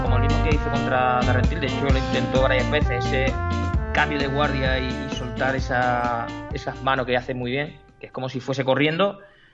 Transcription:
<<
  \new Staff \with { instrumentName = "Clean electric guitar" } { \time 4/4 \key bes \major \tempo 4 = 130 r8 <bes d' g'>16 r8. <bes d' g'>16 r8. <a c' g'>16 r8. <a c' g'>16 r16 | r8 <bes d' f'>16 r8. <bes d' f'>16 r8. <bes d' f'>16 r8. <bes d' f'>16 r16 | r8 <a d' fis'>16 r8. <a d' fis'>16 r8. <a d' fis'>16 r8. <a d' fis'>16 r16 | r8 <d' f' bes'>16 r8. <d' f' bes'>16 r8. <d' f' bes'>16 r8. <d' f' bes'>16 r16 |
r8 <d' g' bes'>16 r8. <d' g' bes'>16 r8. <d' g' bes'>16 r8. <d' g' bes'>16 r16 | }
  \new Staff \with { instrumentName = "Trombone" } { \time 4/4 \key bes \major bes4 bes4 a4. bes8 | c'4 d'4 g'4 f'4 | a2.~ a8 bes8 | c'4 d'4 g'8. f'8. d'8 |
g'2. r4 | }
  \new Staff \with { instrumentName = "Upright bass" } { \clef bass \time 4/4 \key bes \major g,,4 bes,,4 f,,8 g,,8 a,,4 | bes,,4 a,,4 bes,,4 f,4 | d,4 c,4 d,4 a,,4 | bes,,4 a,,4 bes,,4 f,,4 |
g,,4 bes,,8 a,,8 g,,4 f,,4 | }
  \new DrumStaff \with { instrumentName = "Drums" } \drummode { \time 4/4 r8 hh8 <bd ss>8 hh8 r8 hh8 <bd ss>8 hh8 | <cymc bd>8 hh8 ss8 hh8 bd8 hh8 ss8 hh16 ss16 | bd8 hh8 ss8 hh8 bd8 hh8 ss8 hho16 ss16 | <hhp bd>8 hh8 ss8 hh8 bd8 hh8 ss8 <hh ss>8 |
bd8 hh8 ss8 hh8 bd8 hh8 \tuplet 3/2 { sn8 sn8 tomfh8 } | }
>>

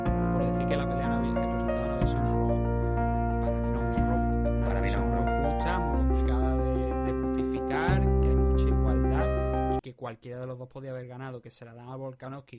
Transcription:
<<
  \new Staff \with { instrumentName = "Grand piano" } { \time 6/8 \key bes \dorian \tempo 4. = 61 << { r2 f''8 ees''8 | r2. | r2 f''16 g''16 bes''8 | r2. |
r2 ees''8 g''8 | } \\ { <f bes f' des''>16 f'16 des''16 f'16 des''16 f'16 bes16 f'16 des''16 f'16 des''16 f'16 | bes16 f'16 bes'16 d''16 bes'16 f'16 bes16 f'16 bes'16 d''16 bes'16 f'16 | bes16 f'16 bes'16 d''16 bes'16 f'16 bes16 f'16 bes'16 d''16 bes'16 f'16 | c'16 g'16 c'16 g'16 c'16 g'16 c'16 g'16 c'16 g'16 c'16 g'16 |
g16 g'16 c'16 g'16 c'16 g'16 c'16 g'16 c'16 g'16 c'16 g'16 | } >> }
  \new Staff \with { instrumentName = "Upright bass" } { \clef bass \time 6/8 \key bes \dorian bes,,2. | bes,,2. | bes,,2. | c,2. |
c,2. | }
>>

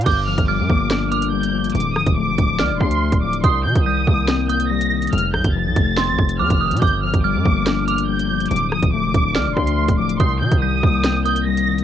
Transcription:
<<
  \new Staff \with { instrumentName = "Violin section" } { \time 4/4 \key g \minor \tempo 4 = 142 g'''8 f'''8 d'''4. f'''8 g'''4 | d'''8 ees'''8 d'''4. c'''4 d'''8 | c'''8 g'''8 ees'''4. g'''8 bes'''4 | f'''8 g'''8 a'''2 f'''4 |
g'''8 f'''8 d'''4. f'''8 g'''4 | d'''8 ees'''8 d'''4. c'''4 d'''8 | c'''8 g'''8 ees'''4. g'''8 bes'''4 | }
  \new Staff \with { instrumentName = "Synth bell" } { \time 4/4 \key g \minor d'''4 f'''4. d'''4. | r2 f'''2 | ees'''4 g'''4. ees'''4. | r2 c'''4 d'''8 ees'''8 |
d'''4 f'''4. d'''4. | r2 f'''2 | ees'''4 g'''4. ees'''4. | }
  \new Staff \with { instrumentName = "Synth keys" } { \clef bass \time 4/4 \key g \minor g,8 f8 g8 bes8 d'8 bes8 g8 f8 | d8 f8 a8 d'8 d''8 d'8 a8 f8 | c8 ees8 g8 bes8 c'8 bes8 g8 ees8 | f,8 ees8 f8 a8 c'8 a8 f8 ees8 |
g,8 f8 g8 bes8 d'8 bes8 g8 f8 | d8 f8 a8 d'8 d''8 d'8 a8 f8 | c8 ees8 g8 bes8 c'8 bes8 g8 ees8 | }
  \new Staff \with { instrumentName = "808-style bass" } { \clef bass \time 4/4 \key g \minor g,,8. g,,8 g,16 g,,2~ g,,8 | d,,8 c,,16 d,,8 f,,16 d,,8 d,16 d,,16 d,8. d,,8. | c,8 c16 c,8. c,2~ c,8 | f,,8 c,16 f,,8 c,16 f,,8. a,,16 f,,8 f,16 f,,8 c16 |
g,,8. g,,8 g,16 g,,2~ g,,8 | d,,8 c,,16 d,,8 f,,16 d,,8 d,16 d,,16 d,8. d,,8. | c,8 c16 c,8. c,2~ c,8 | }
  \new DrumStaff \with { instrumentName = "Drums" } \drummode { \time 4/4 <cymc hh bd>32 hh8 r32 <hh bd>16 r8 bd8 <hh sn>8 hh16 hh16 r16 hh8 hh32 hh32 | hh32 hh16. ss16 <hh bd>16 r8 <hh bd>8 sn8 bd16 hh16 r16 <hh bd>8 hh16 | <hh bd>8. <hh bd>16 r8 bd8 <hh sn>8 hh16 hh16 r16 hh8 hh32 hh32 | hh32 hh16. ss16 <hh bd>16 r8 <hh bd>8 sn8 bd16 hh16 r16 <hh bd>8 hh32 hh32 |
<hh bd>32 hh8 r32 <hh bd>16 r8 bd8 <hh sn>8 hh16 hh16 r16 hh8 hh32 hh32 | hh32 hh16. ss16 <hh bd>16 r8 <hh bd>8 sn8 bd16 hh16 r16 <hh bd>8 hh16 | <hh bd>8. <hh bd>16 r8 bd8 <hh sn>8 hh16 hh16 r16 hh8 hh16 | }
>>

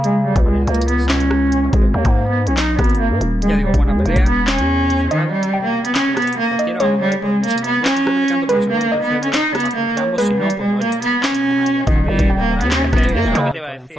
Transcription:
<<
  \new Staff \with { instrumentName = "Synth pluck" } { \time 4/4 \key dis \phrygian \tempo 4 = 142 r1 | r1 | r1 | dis''4 g''4 r4. dis''8 |
cis''2. r4 | b'4 dis''4 r4. cis''8 | b'1 | dis''4 g''4 r4. dis''8 | }
  \new Staff \with { instrumentName = "Cello" } { \time 4/4 \key dis \phrygian gis8 g8 gis8 ais8 b8 cis'4. | gis8 ais8. b8 cis'16 dis'8 b8 ais8 r8 | gis8 g8 gis8 ais8 b8 cis'4. | dis8 g8. ais8 b16 cis'8 b8 ais8 r8 |
gis8 g8 gis8 ais8 b8 cis'4. | gis8 ais8. b8 cis'16 dis'8 b8 ais8 r8 | gis8 g8 gis8 ais8 b8 cis'4. | dis8 g8. ais8 b16 cis'8 b8 ais8 r8 | }
  \new Staff \with { instrumentName = "808-style bass" } { \clef bass \time 4/4 \key dis \phrygian cis8. cis,8. cis,2~ cis,8 | gis,,8 dis,16 gis,4 b,,8. gis,,8. gis,16 dis,,8~ | dis,,8. e,,8 e,16 e,,16 e,,4 e,4~ e,16 | r1 |
r1 | r1 | r1 | dis,,8 g,,16 dis,,4 dis,8. dis,,8 g,16 dis,,16 cis8 | }
  \new DrumStaff \with { instrumentName = "Drums" } \drummode { \time 4/4 hh8. <hh bd>16 \tuplet 3/2 { r16 r16 r16 hh16 hh16 hh16 } hh8 <hc sn>16 hh16 ss8 hh8 | <hh bd>8. <hh bd>16 r8. hh16 <hc hh sn>8 <hh bd ss>32 hh32 hh32 hh32 r8 hh8 | hh8. <hh bd>16 r8 hh16 <hh bd>16 hh8 <hc sn>16 hh16 r8 hh8 | hh8. hh16 r8. hh16 <hc hh sn>8 <hh ss>32 hh32 hh32 hh32 r8 hh8 |
hh8. hh16 \tuplet 3/2 { r16 r16 r16 hh16 hh16 hh16 } hh8 <hc sn>16 hh16 ss8 hh8 | hh8. hh16 r8. hh16 <hc hh sn>8 <hh ss>32 hh32 hh32 hh32 r8 hh8 | hh8. hh16 r8 hh16 hh16 hh8 <hc sn>16 hh16 r8 hh8 | <hh bd>8. <hh bd>16 r8. hh16 <hc hh sn>8 <hh bd ss>32 hh32 hh32 hh32 r8 hh8 | }
>>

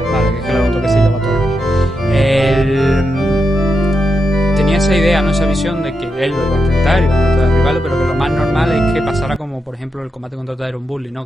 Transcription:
<<
  \new Staff \with { instrumentName = "Pipe organ" } { \time 4/4 \key c \major \tempo 4 = 77 << { c''8 d''8 e''8 b'8 c''8 d''8 e''8 f''8 | d''2.~ d''8 r8 | c''8 d''8 e''8 b'8 c''8 d''8 e''8 f''8 | } \\ { a'8 g'16 f'16 e'8 f'16 g'16 a'8 f'8 g'8 a'8 | g'8 e'16 f'16 g'8 b'16 a'16 g'8 f'16 e'16 d'16 e'16 f'16 g'16 | a'16 g'16 b'16 a'16 g'4 f'2 | } >> }
  \new Staff \with { instrumentName = "Pipe organ" } { \clef bass \time 4/4 \key c \major <a,, a,>8 <b,, b,>8 <a,, a,>8 <g,, g,>8 <f,, f,>8 <a,, a,>8 <g,, g,>8 <f,, f,>8 | <g,, g,>2.~ <g,, g,>8 r8 | <e,, e,>2 <f,, f,>16 <g,, g,>16 <a,, a,>16 <b,, b,>16 <a,, a,>8 <g,, g,>16 <a,, a,>16 | }
>>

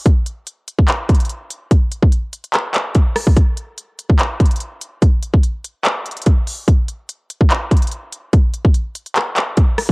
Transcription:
\new DrumStaff \with { instrumentName = "Drums" } \drummode { \time 4/4 \tempo 4 = 145 <hh bd>8 hh8 hh8 hh16 bd16 <hc hh>8 <hh bd>32 hh32 hh32 hh32 hh8 hh8 | <hh bd>8 hh16 bd16 hh8 hh16 hh16 <hc hh>8 <hc hh>8 <hh bd>8 <hho ss>16 bd16 | <hh bd>8 hh8 hh8 hh16 bd16 <hc hh>8 <hh bd>32 hh32 hh32 hh32 hh8 hh8 | <hh bd>8 hh16 bd16 hh8 hh8 <hc hh>8 hh32 hh32 hh32 hh32 <hh bd>8 hho8 |
<hh bd>8 hh8 hh8 hh16 bd16 <hc hh>8 <hh bd>32 hh32 hh32 hh32 hh8 hh8 | <hh bd>8 hh16 bd16 hh8 hh16 hh16 <hc hh>8 <hc hh>8 <hh bd>8 <hho ss>8 | }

